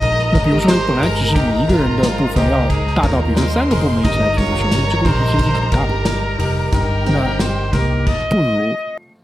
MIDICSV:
0, 0, Header, 1, 8, 480
1, 0, Start_track
1, 0, Tempo, 671141
1, 970, Time_signature, 4, 2, 24, 8
1, 6420, End_track
2, 0, Start_track
2, 0, Title_t, "Violin section"
2, 0, Program_c, 0, 48
2, 0, Note_on_c, 0, 70, 77
2, 0, Note_on_c, 0, 82, 89
2, 2383, Note_off_c, 0, 82, 0
2, 2384, Note_off_c, 0, 70, 0
2, 2413, Note_on_c, 0, 84, 86
2, 2415, Note_on_c, 0, 72, 82
2, 2882, Note_off_c, 0, 84, 0
2, 2883, Note_off_c, 0, 72, 0
2, 2897, Note_on_c, 0, 70, 88
2, 2898, Note_on_c, 0, 82, 99
2, 4785, Note_off_c, 0, 70, 0
2, 4786, Note_off_c, 0, 82, 0
2, 4809, Note_on_c, 0, 67, 91
2, 4809, Note_on_c, 0, 79, 96
2, 5751, Note_off_c, 0, 67, 0
2, 5751, Note_off_c, 0, 79, 0
2, 6420, End_track
3, 0, Start_track
3, 0, Title_t, "Trumpet"
3, 0, Program_c, 1, 56
3, 0, Note_on_c, 1, 75, 114
3, 457, Note_off_c, 1, 75, 0
3, 487, Note_on_c, 1, 72, 97
3, 726, Note_on_c, 1, 70, 94
3, 736, Note_off_c, 1, 72, 0
3, 960, Note_off_c, 1, 70, 0
3, 964, Note_on_c, 1, 67, 92
3, 1073, Note_off_c, 1, 67, 0
3, 1204, Note_on_c, 1, 65, 92
3, 1658, Note_off_c, 1, 65, 0
3, 1693, Note_on_c, 1, 67, 85
3, 1932, Note_on_c, 1, 68, 86
3, 1943, Note_off_c, 1, 67, 0
3, 2173, Note_on_c, 1, 70, 75
3, 2184, Note_off_c, 1, 68, 0
3, 2652, Note_off_c, 1, 70, 0
3, 2891, Note_on_c, 1, 75, 107
3, 3130, Note_on_c, 1, 73, 105
3, 3140, Note_off_c, 1, 75, 0
3, 3612, Note_on_c, 1, 72, 103
3, 3623, Note_off_c, 1, 73, 0
3, 4085, Note_off_c, 1, 72, 0
3, 4089, Note_on_c, 1, 70, 84
3, 4781, Note_off_c, 1, 70, 0
3, 4814, Note_on_c, 1, 70, 89
3, 5295, Note_on_c, 1, 72, 89
3, 5306, Note_off_c, 1, 70, 0
3, 5529, Note_on_c, 1, 70, 82
3, 5540, Note_off_c, 1, 72, 0
3, 5776, Note_on_c, 1, 75, 92
3, 5786, Note_off_c, 1, 70, 0
3, 6420, Note_off_c, 1, 75, 0
3, 6420, End_track
4, 0, Start_track
4, 0, Title_t, "Grand piano"
4, 0, Program_c, 2, 0
4, 0, Control_c, 2, 64, 127
4, 0, Note_on_c, 2, 44, 58
4, 0, Note_on_c, 2, 63, 94
4, 0, Note_on_c, 2, 68, 83
4, 0, Note_on_c, 2, 70, 110
4, 5, Note_off_c, 2, 63, 0
4, 5, Note_on_c, 2, 63, 64
4, 12, Note_off_c, 2, 68, 0
4, 12, Note_on_c, 2, 68, 63
4, 15, Note_off_c, 2, 70, 0
4, 15, Note_on_c, 2, 70, 81
4, 201, Note_off_c, 2, 63, 0
4, 205, Note_off_c, 2, 68, 0
4, 206, Note_off_c, 2, 70, 0
4, 248, Note_on_c, 2, 63, 69
4, 249, Note_on_c, 2, 68, 59
4, 255, Note_on_c, 2, 73, 76
4, 443, Note_off_c, 2, 63, 0
4, 444, Note_off_c, 2, 68, 0
4, 446, Note_off_c, 2, 73, 0
4, 487, Note_on_c, 2, 63, 71
4, 493, Note_on_c, 2, 68, 65
4, 497, Note_on_c, 2, 72, 76
4, 682, Note_off_c, 2, 63, 0
4, 685, Note_off_c, 2, 68, 0
4, 688, Note_off_c, 2, 72, 0
4, 732, Note_on_c, 2, 63, 98
4, 733, Note_on_c, 2, 68, 89
4, 738, Note_on_c, 2, 70, 101
4, 925, Note_off_c, 2, 63, 0
4, 925, Note_off_c, 2, 68, 0
4, 928, Note_off_c, 2, 70, 0
4, 968, Note_on_c, 2, 63, 101
4, 972, Note_off_c, 2, 44, 0
4, 972, Note_on_c, 2, 44, 66
4, 972, Note_on_c, 2, 68, 91
4, 977, Note_on_c, 2, 70, 101
4, 1163, Note_off_c, 2, 63, 0
4, 1165, Note_off_c, 2, 68, 0
4, 1167, Note_off_c, 2, 70, 0
4, 1209, Note_on_c, 2, 63, 70
4, 1217, Note_on_c, 2, 70, 74
4, 1403, Note_off_c, 2, 63, 0
4, 1408, Note_off_c, 2, 70, 0
4, 1451, Note_on_c, 2, 63, 71
4, 1455, Note_on_c, 2, 68, 65
4, 1459, Note_on_c, 2, 72, 84
4, 1644, Note_off_c, 2, 63, 0
4, 1646, Note_off_c, 2, 68, 0
4, 1649, Note_off_c, 2, 72, 0
4, 1662, Note_off_c, 2, 44, 0
4, 1688, Note_on_c, 2, 63, 98
4, 1692, Note_on_c, 2, 68, 89
4, 1698, Note_on_c, 2, 72, 109
4, 1883, Note_off_c, 2, 63, 0
4, 1885, Note_off_c, 2, 68, 0
4, 1888, Note_off_c, 2, 72, 0
4, 1930, Note_on_c, 2, 63, 73
4, 1935, Note_on_c, 2, 68, 64
4, 1940, Note_on_c, 2, 70, 76
4, 2124, Note_off_c, 2, 63, 0
4, 2127, Note_off_c, 2, 68, 0
4, 2129, Note_off_c, 2, 70, 0
4, 2172, Note_on_c, 2, 63, 67
4, 2178, Note_on_c, 2, 68, 67
4, 2181, Note_on_c, 2, 73, 74
4, 2365, Note_off_c, 2, 63, 0
4, 2368, Note_off_c, 2, 68, 0
4, 2370, Note_off_c, 2, 73, 0
4, 2413, Note_on_c, 2, 63, 77
4, 2416, Note_on_c, 2, 68, 67
4, 2422, Note_on_c, 2, 70, 76
4, 2606, Note_off_c, 2, 63, 0
4, 2608, Note_off_c, 2, 68, 0
4, 2610, Note_off_c, 2, 70, 0
4, 2652, Note_on_c, 2, 63, 95
4, 2655, Note_on_c, 2, 68, 90
4, 2658, Note_on_c, 2, 70, 108
4, 2845, Note_off_c, 2, 63, 0
4, 2847, Note_off_c, 2, 68, 0
4, 2848, Note_off_c, 2, 70, 0
4, 2891, Note_on_c, 2, 63, 102
4, 2898, Note_on_c, 2, 43, 66
4, 2898, Note_on_c, 2, 67, 91
4, 2900, Control_c, 2, 64, 0
4, 2903, Note_on_c, 2, 70, 112
4, 3039, Control_c, 2, 64, 127
4, 3085, Note_off_c, 2, 63, 0
4, 3088, Note_off_c, 2, 67, 0
4, 3091, Note_off_c, 2, 70, 0
4, 3130, Note_on_c, 2, 63, 66
4, 3135, Note_on_c, 2, 67, 67
4, 3140, Note_on_c, 2, 70, 79
4, 3325, Note_off_c, 2, 63, 0
4, 3327, Note_off_c, 2, 67, 0
4, 3330, Note_off_c, 2, 70, 0
4, 3371, Note_on_c, 2, 63, 77
4, 3374, Note_on_c, 2, 67, 72
4, 3379, Note_on_c, 2, 70, 83
4, 3565, Note_off_c, 2, 63, 0
4, 3566, Note_off_c, 2, 67, 0
4, 3569, Note_off_c, 2, 70, 0
4, 3586, Note_off_c, 2, 43, 0
4, 3607, Note_on_c, 2, 63, 106
4, 3612, Note_on_c, 2, 67, 96
4, 3619, Note_on_c, 2, 70, 119
4, 3803, Note_off_c, 2, 63, 0
4, 3805, Note_off_c, 2, 67, 0
4, 3809, Note_off_c, 2, 70, 0
4, 3843, Note_on_c, 2, 63, 73
4, 3847, Note_on_c, 2, 67, 67
4, 3853, Note_on_c, 2, 72, 83
4, 4041, Note_off_c, 2, 63, 0
4, 4043, Note_off_c, 2, 67, 0
4, 4046, Note_off_c, 2, 72, 0
4, 4088, Note_on_c, 2, 63, 71
4, 4093, Note_on_c, 2, 67, 66
4, 4099, Note_on_c, 2, 70, 77
4, 4283, Note_off_c, 2, 63, 0
4, 4286, Note_off_c, 2, 67, 0
4, 4289, Note_off_c, 2, 70, 0
4, 4326, Note_on_c, 2, 63, 78
4, 4328, Note_on_c, 2, 67, 65
4, 4332, Note_on_c, 2, 70, 80
4, 4522, Note_off_c, 2, 63, 0
4, 4524, Note_off_c, 2, 67, 0
4, 4526, Note_off_c, 2, 70, 0
4, 4565, Note_on_c, 2, 63, 89
4, 4570, Note_on_c, 2, 67, 91
4, 4573, Note_on_c, 2, 70, 101
4, 4762, Note_off_c, 2, 63, 0
4, 4765, Note_off_c, 2, 67, 0
4, 4766, Note_off_c, 2, 70, 0
4, 4808, Note_on_c, 2, 63, 98
4, 4814, Note_on_c, 2, 67, 86
4, 4815, Note_on_c, 2, 43, 69
4, 4819, Note_on_c, 2, 70, 115
4, 5004, Note_off_c, 2, 63, 0
4, 5006, Note_off_c, 2, 67, 0
4, 5009, Note_off_c, 2, 70, 0
4, 5046, Note_on_c, 2, 63, 76
4, 5052, Note_on_c, 2, 67, 62
4, 5057, Note_on_c, 2, 70, 72
4, 5242, Note_off_c, 2, 63, 0
4, 5245, Note_off_c, 2, 67, 0
4, 5248, Note_off_c, 2, 70, 0
4, 5290, Note_on_c, 2, 63, 72
4, 5294, Note_on_c, 2, 67, 65
4, 5299, Note_on_c, 2, 70, 77
4, 5484, Note_off_c, 2, 63, 0
4, 5487, Note_off_c, 2, 67, 0
4, 5489, Note_off_c, 2, 70, 0
4, 5504, Note_off_c, 2, 43, 0
4, 5527, Note_on_c, 2, 63, 94
4, 5531, Note_on_c, 2, 67, 86
4, 5536, Note_on_c, 2, 70, 110
4, 5723, Note_off_c, 2, 63, 0
4, 5725, Note_off_c, 2, 67, 0
4, 5727, Note_off_c, 2, 70, 0
4, 5781, Control_c, 2, 64, 0
4, 6420, End_track
5, 0, Start_track
5, 0, Title_t, "Steel-string acoustic guitar"
5, 0, Program_c, 3, 25
5, 10, Note_on_c, 3, 63, 77
5, 124, Note_off_c, 3, 63, 0
5, 373, Note_on_c, 3, 67, 81
5, 599, Note_off_c, 3, 67, 0
5, 972, Note_on_c, 3, 63, 88
5, 1199, Note_off_c, 3, 63, 0
5, 1211, Note_on_c, 3, 65, 80
5, 1439, Note_off_c, 3, 65, 0
5, 1695, Note_on_c, 3, 63, 85
5, 1920, Note_off_c, 3, 63, 0
5, 2176, Note_on_c, 3, 65, 67
5, 2512, Note_off_c, 3, 65, 0
5, 2894, Note_on_c, 3, 63, 99
5, 3120, Note_off_c, 3, 63, 0
5, 3134, Note_on_c, 3, 65, 80
5, 3360, Note_off_c, 3, 65, 0
5, 3615, Note_on_c, 3, 63, 82
5, 3841, Note_off_c, 3, 63, 0
5, 3851, Note_on_c, 3, 63, 78
5, 3965, Note_off_c, 3, 63, 0
5, 4214, Note_on_c, 3, 67, 80
5, 4440, Note_off_c, 3, 67, 0
5, 4815, Note_on_c, 3, 63, 82
5, 5041, Note_off_c, 3, 63, 0
5, 5053, Note_on_c, 3, 60, 82
5, 5280, Note_off_c, 3, 60, 0
5, 5532, Note_on_c, 3, 58, 79
5, 5760, Note_off_c, 3, 58, 0
5, 6420, End_track
6, 0, Start_track
6, 0, Title_t, "Analog synth pad"
6, 0, Program_c, 4, 89
6, 0, Note_on_c, 4, 56, 77
6, 0, Note_on_c, 4, 63, 73
6, 0, Note_on_c, 4, 70, 90
6, 2860, Note_off_c, 4, 56, 0
6, 2888, Note_on_c, 4, 55, 85
6, 5739, Note_off_c, 4, 63, 0
6, 5741, Note_off_c, 4, 55, 0
6, 5741, Note_off_c, 4, 70, 0
6, 6420, End_track
7, 0, Start_track
7, 0, Title_t, "Fingered electric bass"
7, 0, Program_c, 5, 33
7, 0, Note_on_c, 5, 34, 83
7, 221, Note_off_c, 5, 34, 0
7, 252, Note_on_c, 5, 32, 97
7, 702, Note_off_c, 5, 32, 0
7, 729, Note_on_c, 5, 31, 96
7, 952, Note_off_c, 5, 31, 0
7, 973, Note_on_c, 5, 32, 99
7, 1306, Note_off_c, 5, 32, 0
7, 1328, Note_on_c, 5, 32, 98
7, 1664, Note_off_c, 5, 32, 0
7, 1691, Note_on_c, 5, 37, 78
7, 2142, Note_off_c, 5, 37, 0
7, 2171, Note_on_c, 5, 39, 91
7, 2622, Note_off_c, 5, 39, 0
7, 2651, Note_on_c, 5, 29, 91
7, 2874, Note_off_c, 5, 29, 0
7, 2892, Note_on_c, 5, 31, 107
7, 3226, Note_off_c, 5, 31, 0
7, 3252, Note_on_c, 5, 31, 98
7, 3586, Note_off_c, 5, 31, 0
7, 3614, Note_on_c, 5, 34, 83
7, 4064, Note_off_c, 5, 34, 0
7, 4092, Note_on_c, 5, 31, 90
7, 4543, Note_off_c, 5, 31, 0
7, 4570, Note_on_c, 5, 29, 89
7, 4794, Note_off_c, 5, 29, 0
7, 4812, Note_on_c, 5, 31, 102
7, 5146, Note_off_c, 5, 31, 0
7, 5171, Note_on_c, 5, 31, 91
7, 5506, Note_off_c, 5, 31, 0
7, 5528, Note_on_c, 5, 36, 92
7, 5752, Note_off_c, 5, 36, 0
7, 6420, End_track
8, 0, Start_track
8, 0, Title_t, "Drums"
8, 11, Note_on_c, 9, 36, 83
8, 12, Note_on_c, 9, 54, 30
8, 16, Note_on_c, 9, 51, 60
8, 83, Note_off_c, 9, 36, 0
8, 83, Note_off_c, 9, 54, 0
8, 87, Note_off_c, 9, 51, 0
8, 135, Note_on_c, 9, 38, 31
8, 207, Note_off_c, 9, 38, 0
8, 251, Note_on_c, 9, 36, 94
8, 251, Note_on_c, 9, 51, 54
8, 256, Note_on_c, 9, 54, 46
8, 322, Note_off_c, 9, 36, 0
8, 323, Note_off_c, 9, 51, 0
8, 328, Note_off_c, 9, 54, 0
8, 488, Note_on_c, 9, 38, 119
8, 489, Note_on_c, 9, 54, 84
8, 491, Note_on_c, 9, 51, 72
8, 560, Note_off_c, 9, 38, 0
8, 560, Note_off_c, 9, 54, 0
8, 562, Note_off_c, 9, 51, 0
8, 735, Note_on_c, 9, 46, 75
8, 735, Note_on_c, 9, 51, 61
8, 737, Note_on_c, 9, 54, 33
8, 806, Note_off_c, 9, 46, 0
8, 806, Note_off_c, 9, 51, 0
8, 808, Note_off_c, 9, 54, 0
8, 971, Note_on_c, 9, 36, 112
8, 971, Note_on_c, 9, 44, 63
8, 971, Note_on_c, 9, 51, 75
8, 974, Note_on_c, 9, 54, 49
8, 1042, Note_off_c, 9, 44, 0
8, 1042, Note_off_c, 9, 51, 0
8, 1043, Note_off_c, 9, 36, 0
8, 1046, Note_off_c, 9, 54, 0
8, 1211, Note_on_c, 9, 36, 95
8, 1212, Note_on_c, 9, 54, 51
8, 1213, Note_on_c, 9, 51, 48
8, 1283, Note_off_c, 9, 36, 0
8, 1284, Note_off_c, 9, 54, 0
8, 1285, Note_off_c, 9, 51, 0
8, 1451, Note_on_c, 9, 38, 110
8, 1454, Note_on_c, 9, 54, 88
8, 1455, Note_on_c, 9, 51, 75
8, 1523, Note_off_c, 9, 38, 0
8, 1525, Note_off_c, 9, 54, 0
8, 1526, Note_off_c, 9, 51, 0
8, 1690, Note_on_c, 9, 36, 98
8, 1690, Note_on_c, 9, 51, 64
8, 1694, Note_on_c, 9, 54, 53
8, 1761, Note_off_c, 9, 36, 0
8, 1761, Note_off_c, 9, 51, 0
8, 1766, Note_off_c, 9, 54, 0
8, 1930, Note_on_c, 9, 51, 58
8, 1931, Note_on_c, 9, 36, 80
8, 1939, Note_on_c, 9, 54, 30
8, 2002, Note_off_c, 9, 36, 0
8, 2002, Note_off_c, 9, 51, 0
8, 2010, Note_off_c, 9, 54, 0
8, 2052, Note_on_c, 9, 38, 29
8, 2124, Note_off_c, 9, 38, 0
8, 2168, Note_on_c, 9, 51, 57
8, 2171, Note_on_c, 9, 36, 95
8, 2176, Note_on_c, 9, 54, 46
8, 2240, Note_off_c, 9, 51, 0
8, 2243, Note_off_c, 9, 36, 0
8, 2248, Note_off_c, 9, 54, 0
8, 2408, Note_on_c, 9, 38, 113
8, 2410, Note_on_c, 9, 51, 73
8, 2416, Note_on_c, 9, 54, 86
8, 2479, Note_off_c, 9, 38, 0
8, 2482, Note_off_c, 9, 51, 0
8, 2487, Note_off_c, 9, 54, 0
8, 2652, Note_on_c, 9, 46, 81
8, 2652, Note_on_c, 9, 51, 64
8, 2657, Note_on_c, 9, 54, 32
8, 2724, Note_off_c, 9, 46, 0
8, 2724, Note_off_c, 9, 51, 0
8, 2729, Note_off_c, 9, 54, 0
8, 2893, Note_on_c, 9, 36, 109
8, 2894, Note_on_c, 9, 44, 59
8, 2894, Note_on_c, 9, 51, 78
8, 2898, Note_on_c, 9, 54, 50
8, 2965, Note_off_c, 9, 36, 0
8, 2965, Note_off_c, 9, 44, 0
8, 2965, Note_off_c, 9, 51, 0
8, 2969, Note_off_c, 9, 54, 0
8, 3133, Note_on_c, 9, 36, 85
8, 3135, Note_on_c, 9, 51, 46
8, 3135, Note_on_c, 9, 54, 47
8, 3205, Note_off_c, 9, 36, 0
8, 3206, Note_off_c, 9, 54, 0
8, 3207, Note_off_c, 9, 51, 0
8, 3372, Note_on_c, 9, 38, 99
8, 3373, Note_on_c, 9, 54, 87
8, 3376, Note_on_c, 9, 51, 77
8, 3444, Note_off_c, 9, 38, 0
8, 3444, Note_off_c, 9, 54, 0
8, 3447, Note_off_c, 9, 51, 0
8, 3612, Note_on_c, 9, 36, 89
8, 3615, Note_on_c, 9, 51, 68
8, 3616, Note_on_c, 9, 54, 50
8, 3683, Note_off_c, 9, 36, 0
8, 3686, Note_off_c, 9, 51, 0
8, 3688, Note_off_c, 9, 54, 0
8, 3852, Note_on_c, 9, 36, 81
8, 3854, Note_on_c, 9, 54, 31
8, 3855, Note_on_c, 9, 51, 66
8, 3924, Note_off_c, 9, 36, 0
8, 3925, Note_off_c, 9, 54, 0
8, 3927, Note_off_c, 9, 51, 0
8, 4089, Note_on_c, 9, 51, 58
8, 4092, Note_on_c, 9, 36, 93
8, 4096, Note_on_c, 9, 54, 44
8, 4161, Note_off_c, 9, 51, 0
8, 4163, Note_off_c, 9, 36, 0
8, 4168, Note_off_c, 9, 54, 0
8, 4329, Note_on_c, 9, 38, 109
8, 4330, Note_on_c, 9, 54, 81
8, 4331, Note_on_c, 9, 51, 74
8, 4400, Note_off_c, 9, 38, 0
8, 4401, Note_off_c, 9, 54, 0
8, 4402, Note_off_c, 9, 51, 0
8, 4574, Note_on_c, 9, 46, 77
8, 4574, Note_on_c, 9, 51, 62
8, 4645, Note_off_c, 9, 46, 0
8, 4645, Note_off_c, 9, 51, 0
8, 4809, Note_on_c, 9, 44, 62
8, 4809, Note_on_c, 9, 51, 77
8, 4811, Note_on_c, 9, 36, 113
8, 4816, Note_on_c, 9, 54, 49
8, 4880, Note_off_c, 9, 44, 0
8, 4880, Note_off_c, 9, 51, 0
8, 4882, Note_off_c, 9, 36, 0
8, 4888, Note_off_c, 9, 54, 0
8, 5051, Note_on_c, 9, 51, 45
8, 5055, Note_on_c, 9, 54, 50
8, 5122, Note_off_c, 9, 51, 0
8, 5126, Note_off_c, 9, 54, 0
8, 5289, Note_on_c, 9, 38, 106
8, 5292, Note_on_c, 9, 51, 78
8, 5297, Note_on_c, 9, 54, 89
8, 5360, Note_off_c, 9, 38, 0
8, 5363, Note_off_c, 9, 51, 0
8, 5368, Note_off_c, 9, 54, 0
8, 5529, Note_on_c, 9, 36, 90
8, 5529, Note_on_c, 9, 51, 65
8, 5537, Note_on_c, 9, 54, 51
8, 5600, Note_off_c, 9, 36, 0
8, 5601, Note_off_c, 9, 51, 0
8, 5608, Note_off_c, 9, 54, 0
8, 5768, Note_on_c, 9, 49, 83
8, 5770, Note_on_c, 9, 36, 104
8, 5840, Note_off_c, 9, 49, 0
8, 5842, Note_off_c, 9, 36, 0
8, 6420, End_track
0, 0, End_of_file